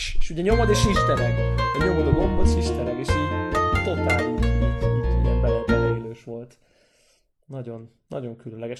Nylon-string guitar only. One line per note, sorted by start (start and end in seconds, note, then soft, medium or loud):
0.49 0.92 A#3 medium
0.72 0.93 A#4 soft
0.72 0.94 C5 soft
0.72 0.94 C#5 soft
0.94 1.29 A#4 soft
0.94 1.29 C5 soft
0.94 1.29 C#5 soft
1.16 1.57 F3 soft
1.37 1.56 A#4 soft
1.37 1.57 C5 soft
1.37 1.57 C#5 soft
1.57 1.75 A#4 soft
1.57 1.75 C5 soft
1.57 1.75 C#5 soft
1.79 2.21 D#3 medium
1.99 2.19 D#4 soft
1.99 2.19 F4 soft
1.99 2.20 F#4 soft
2.20 2.56 D#4 soft
2.20 2.56 F4 soft
2.20 2.56 F#4 soft
2.44 2.86 A#3 soft
2.65 2.85 D#4 soft
2.65 2.85 F4 soft
2.65 2.86 F#4 soft
2.86 3.04 D#4 soft
2.86 3.04 F4 soft
2.86 3.04 F#4 soft
3.08 3.50 F3 medium
3.31 3.51 D#4 soft
3.31 3.50 F4 soft
3.31 3.51 A4 soft
3.51 3.87 D#4 soft
3.51 3.86 F4 soft
3.51 3.86 A4 soft
3.73 4.15 C3 medium
3.97 4.17 D#4 soft
3.97 4.17 F4 soft
3.97 4.17 A4 soft
4.18 4.34 D#4 soft
4.18 4.34 F4 soft
4.18 4.35 A4 soft
4.40 4.81 A#3 medium
4.61 4.81 A#4 soft
4.61 4.82 C#5 soft
4.82 5.16 A#4 soft
4.82 5.17 C#5 soft
5.04 5.45 F3 soft
5.24 5.46 A#4 soft
5.24 5.47 C5 soft
5.24 5.47 C#5 soft
5.47 5.64 A#4 soft
5.47 5.64 C5 soft
5.47 5.65 C#5 soft
5.67 5.88 A#2 soft
5.67 5.88 F3 soft
5.67 5.88 A#3 soft
5.67 5.88 C#4 soft
5.67 5.89 F4 medium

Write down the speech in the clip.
és ugye nyomod és sistereg. Tehát nyomod a gombot, sistereg, és így totál így, így, így ilyen bele, beleélős volt. Nagyon, nagyon különleges.